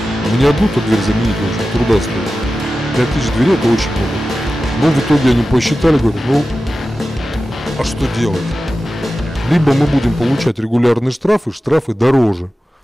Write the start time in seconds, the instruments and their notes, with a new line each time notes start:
Already playing: picked electric bass A1
0.06 distorted electric guitar A2 E3 A3
0.22 picked electric bass A1, distorted electric guitar A2 E3 A3, snare, open hi-hat
0.40 picked electric bass A1, distorted electric guitar A2 E3 A3, kick
0.58 picked electric bass A1, distorted electric guitar A2 E3 A3, kick, open hi-hat
0.75 picked electric bass A1, distorted electric guitar A2 E3 A3
0.91 picked electric bass A1, distorted electric guitar A2 E3 A3, snare, open hi-hat
1.08 picked electric bass A1, distorted electric guitar A2 E3 A3, kick
1.24 picked electric bass A1, distorted electric guitar A2 E3 A3, kick, open hi-hat
1.42 picked electric bass A1, distorted electric guitar A2 E3 A3
1.58 picked electric bass A1, distorted electric guitar A2 E3 A3, snare, open hi-hat
1.75 picked electric bass A1, distorted electric guitar A2 E3 A3, kick
1.92 picked electric bass A1, distorted electric guitar A2 E3 A3, kick, open hi-hat
2.08 picked electric bass A1, distorted electric guitar A2 E3 A3
2.26 picked electric bass G2, distorted electric guitar A2 E3 A3, snare, open hi-hat
2.43 picked electric bass D1, distorted electric guitar D2 A2 D3, kick
2.60 picked electric bass D1, distorted electric guitar D2 A2 D3, crash
2.76 distorted electric guitar D2 A2 D3
2.93 picked electric bass D1, distorted electric guitar D2 A2 D3, snare, open hi-hat
3.11 picked electric bass D1, distorted electric guitar D2 A2 D3, kick
3.28 picked electric bass D1, distorted electric guitar D2 A2 D3, kick, open hi-hat
3.44 picked electric bass D1, distorted electric guitar D2 A2 D3
3.61 picked electric bass D1, distorted electric guitar D2 A2 D3, snare, open hi-hat
3.79 picked electric bass D1, distorted electric guitar D2 A2 D3, kick
3.95 picked electric bass D1, distorted electric guitar D2 A2 D3, kick, open hi-hat
4.13 picked electric bass D1, distorted electric guitar D2 A2 D3
4.29 picked electric bass D1, distorted electric guitar D2 A2 D3, snare, open hi-hat
4.47 picked electric bass D1, distorted electric guitar D2 A2 D3, kick
4.62 picked electric bass D1, distorted electric guitar D2 A2 D3, kick, snare
4.79 picked electric bass D1, distorted electric guitar D2 A2 D3, snare
4.97 picked electric bass B1, distorted electric guitar D2 A2 D3, snare
5.13 picked electric bass D1, distorted electric guitar D2 A2 D3, snare
5.31 picked electric bass D1, distorted electric guitar D2 A2 D3, kick, open hi-hat
5.47 picked electric bass D1, distorted electric guitar D2 A2
5.64 picked electric bass D1, distorted electric guitar D2 A2, snare, open hi-hat
5.82 picked electric bass D1, distorted electric guitar D2 A2 D3, kick
5.99 picked electric bass D1, distorted electric guitar D2 A2, kick, open hi-hat
6.16 picked electric bass D1, distorted electric guitar D2 A2 D3
6.33 picked electric bass D1, distorted electric guitar D2 A2, snare, open hi-hat
6.50 picked electric bass A1, distorted electric guitar D2 A2, kick
6.67 picked electric bass D1, distorted electric guitar D2 A2 D3, kick, open hi-hat
6.83 picked electric bass D1, distorted electric guitar D2 A2
7.00 picked electric bass D1, distorted electric guitar D2 A2, snare, open hi-hat
7.17 distorted electric guitar D2 A2 D3, kick
7.33 picked electric bass D1, distorted electric guitar D2 A2, kick, open hi-hat
7.50 picked electric bass D1, distorted electric guitar D2 A2 D3
7.66 picked electric bass D1, distorted electric guitar D2 A2, snare, open hi-hat
7.83 picked electric bass D1, distorted electric guitar D2 A2, kick
8.00 picked electric bass A1, distorted electric guitar A2 E3 A3, kick, open hi-hat
8.18 picked electric bass A1, distorted electric guitar A2 E3
8.33 picked electric bass A1, distorted electric guitar A2 E3, snare, open hi-hat
8.51 picked electric bass A1, distorted electric guitar A2 E3 A3, kick
8.68 picked electric bass A1, distorted electric guitar A2 E3, kick, open hi-hat
8.85 picked electric bass A1, distorted electric guitar A2 E3 A3
9.02 picked electric bass A1, distorted electric guitar A2 E3, snare, open hi-hat
9.19 picked electric bass E2, distorted electric guitar A2 E3, kick
9.35 picked electric bass A1, distorted electric guitar A2 E3 A3, kick, open hi-hat
9.53 picked electric bass A1, distorted electric guitar A2 E3
9.70 picked electric bass A1, distorted electric guitar A2 E3, snare, open hi-hat
9.87 distorted electric guitar A2 E3 A3, kick
10.04 picked electric bass A1, distorted electric guitar A2 E3, kick, open hi-hat
10.20 picked electric bass A1, distorted electric guitar A2 E3 A3
10.37 picked electric bass A1, distorted electric guitar A2 E3, snare, open hi-hat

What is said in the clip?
мне одну-то дверь заменить, в общем, труда стоит. 5000 дверей это очень много. Но в итоге они посчитали, говорят, ну, а что делать? Либо мы будем получать регулярные штрафы, штрафы дороже.